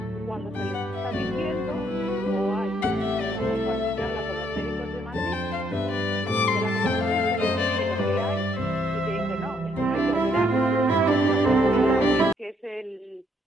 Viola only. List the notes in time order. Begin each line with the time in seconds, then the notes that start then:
Already playing: A3
0.55 G4
1.14 F#4
1.71 D4
1.90 E4
2.08 F#4
2.25 G4
3.38 A4
3.97 A4
5.15 C5
5.72 B4
6.28 A4
7.41 C5
7.99 D5
8.58 E5
9.77 E4
10.34 F4
10.90 G4
11.45 A4
12.00 G4